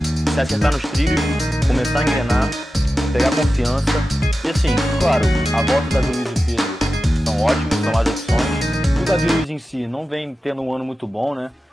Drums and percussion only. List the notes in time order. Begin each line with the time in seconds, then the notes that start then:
0.04 ride, tambourine
0.16 tambourine
0.27 snare, ride, tambourine
0.49 ride, tambourine
0.61 kick, tambourine
0.72 ride, tambourine
0.84 snare
0.94 kick, ride, tambourine
1.07 ride, tambourine
1.17 snare, open hi-hat, tambourine
1.29 snare
1.39 ride, tambourine
1.52 tambourine
1.62 kick, ride, tambourine
1.74 snare
1.85 ride, tambourine
1.97 tambourine
2.07 snare, ride, tambourine
2.30 kick, ride, tambourine
2.42 snare, tambourine
2.52 ride, tambourine
2.75 kick, ride, tambourine
2.87 tambourine
2.97 snare, ride, tambourine
3.20 snare, ride, tambourine
3.26 snare, ride
3.32 snare, ride, tambourine
3.37 snare, ride
3.42 kick, ride, tambourine
3.55 ride
3.65 ride, tambourine
3.78 tambourine
3.87 snare, clap, ride, tambourine
4.10 ride, tambourine
4.22 kick, tambourine
4.33 ride, tambourine
4.45 snare
4.55 kick, ride, tambourine
4.67 ride, tambourine
4.78 snare, clap, open hi-hat, tambourine
4.90 snare
5.00 ride, tambourine
5.12 tambourine
5.23 kick, ride, tambourine
5.35 snare
5.46 ride, tambourine
5.58 tambourine
5.68 snare, clap, ride, tambourine
5.91 kick, ride, tambourine
6.03 snare, tambourine
6.13 ride, tambourine
6.25 snare
6.36 kick, ride, tambourine
6.48 tambourine
6.58 snare, clap, ride, tambourine
6.81 snare, ride, tambourine
6.93 tambourine
7.04 kick, ride, tambourine
7.16 ride
7.26 ride, tambourine
7.38 tambourine
7.49 snare, clap, ride, tambourine
7.71 snare, ride, tambourine
7.83 tambourine
7.94 kick, ride, tambourine
8.06 snare, ride
8.16 tambourine
8.28 kick, ride, tambourine
8.39 snare, clap, open hi-hat, tambourine
8.51 snare
8.61 ride, tambourine
8.73 tambourine
8.84 kick, ride, tambourine
8.96 snare
9.06 ride, tambourine
9.18 tambourine
9.29 snare, clap, ride, tambourine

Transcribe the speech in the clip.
se acertar nos trilhos, começar a engrenar pegar confiança. E assim, claro, a volta do Davi Luiz e Pedro são ótimas, são mais opções. O Davi Luiz em si não vem tendo um ano muito bom, né?